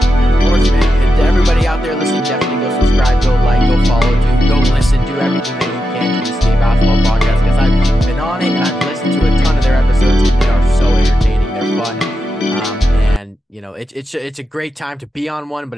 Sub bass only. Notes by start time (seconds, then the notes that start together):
0.01 E1
2.81 E1
3.21 D1
4.81 D1
6.41 D1
9.21 D1
9.61 E1
11.21 E1
12.81 E1